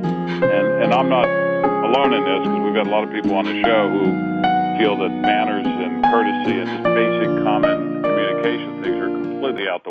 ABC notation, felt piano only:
X:1
M:4/4
L:1/8
Q:1/4=75
K:Dbmix
V:1 name="Felt piano" clef=bass
F,, D, F,2 D2 A,2 | A,, E, G,2 E2 C2 | B,, F, =D,2 B2 F2 |]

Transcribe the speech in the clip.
and, and I'm not alone in this because we've had a lot of people on the show who feel that manners and courtesy and just basic common communication things are completely out the